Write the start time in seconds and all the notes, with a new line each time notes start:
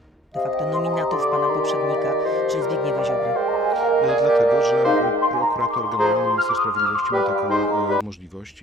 0.34 C3 G4 D#5 F5
0.45 D#5
0.53 G5
0.74 C6
0.85 G#5
0.92 A#5
1.11 D3 D5 C6
1.22 D6
1.32 C6
1.49 D#3 A#5
1.60 G#5
1.68 G5
1.88 D#5
1.96 F5
2.03 D#5
2.24 F3 G4 C5
2.62 G3 A#4 D5
2.73 C5
2.81 D5
2.98 A#4 D5 G5
3.09 D#5
3.18 F5
3.35 G#3 A#4 C5 G5
3.48 A#5
3.55 G#5
3.73 A#3 A#4 G5
3.83 F5
3.90 D#5
4.08 G#4 D5
4.28 G4
4.47 G4 A#4
4.85 G#3 D#4 C5 F5
4.95 D#5
5.03 G5
5.21 C6
5.33 G#5
5.41 A#5
5.60 C6
5.70 D6
5.78 C6
5.98 F3 G#4 C5 A#5
6.07 G#5
6.16 C6
6.37 F6
6.48 D6
6.56 D#6
6.75 F6
6.86 D6
6.94 C6
7.12 G3 G4 B4 G5
7.24 F5
7.32 G5
7.49 G#3 D#4 C5 C6
7.63 G#5
7.70 A#5
7.87 G3 G4 B4 B5